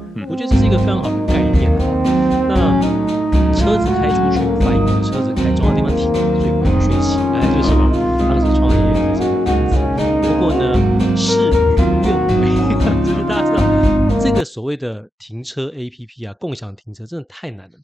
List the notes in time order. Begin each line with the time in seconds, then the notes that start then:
0.20 C#4
0.27 C4
0.51 G#1 G#2 F#3 A#3 C4, kick, cross-stick, snare
0.77 snare
1.02 A#3 D#4, snare
1.28 D#2 F#3 A#3 C4 D#4, kick, cross-stick, snare
1.53 D#2 D#3 A#3, kick, snare
1.79 D#2 C4, snare
2.04 F#3 A#3 C4, cross-stick, snare
2.30 kick, snare
2.55 A1 A2 F#3 A3 C#4, kick, snare
2.81 D#4, cross-stick, snare
3.07 snare
3.32 C#2 F#3 A3 C#4, kick, snare
3.57 C#2 A2 F4, kick, cross-stick, snare
3.83 C#2 F#4, snare
4.09 F#3 A3 C#4, snare
4.35 A#3, kick, snare
4.54 D4
4.60 G#1 G#2 F#3 A#3 C4 D#4, kick, cross-stick, snare
4.86 snare
5.11 C4, snare
5.36 D#2 F#3 A#3 C4, kick, cross-stick, snare
5.63 D#2 D#3 G#3 C4, kick, snare
5.88 D#2 A#3, snare
6.14 F#3 A#3 C4, cross-stick, snare
6.39 kick, snare
6.64 F1 F2 D#3 G#3 C4 D#4, kick, snare
6.89 C#4, cross-stick, snare
7.16 F4, snare
7.41 C2 D#3 G#3 C4, kick, snare
7.67 C2 C3 D#4, kick, cross-stick, snare
7.93 C2 F4, snare
8.18 D#3 G#3 C4 D#4, snare
8.43 D#4, kick, snare
8.69 F#1 F#3 A#3 C#4 D#4 G#4, kick, cross-stick, snare
8.94 A#3 D#4 G#4, snare
9.20 F#4, snare
9.46 C#2 A#3 D#4 F#4 G#4, kick, cross-stick, snare
9.71 C#2 C#3 C#4, kick, snare
9.97 C#2 A#3 D#4 G#4, snare
10.22 A#3 C4 D#4 G#4, cross-stick, snare
10.48 kick, snare
10.53 F#4
10.74 G#1 G#2 F#3 A#3 C4, kick, snare
10.99 F#3 A#3 C4, cross-stick, snare
11.25 A#4, snare
11.51 D#2 A#4, kick, snare
11.77 D#2 D#3 F#3 A#3 C4 F4, kick, cross-stick, snare
12.02 D#2 F#4, snare
12.28 G#1 F#3 A#3 C4 D#4, snare
12.54 kick, snare
12.59 C#4
12.80 C#2 C#3 F3 C4 D#4 F4, kick, cross-stick, snare
13.06 snare
13.31 snare
13.35 D#4
13.57 G#1 F3 C4 D#4, kick, cross-stick, snare
13.61 D#4
13.83 G#1 G#2, kick, snare
14.09 G#1 A#3, snare
14.35 F3 C4 D#4, cross-stick, snare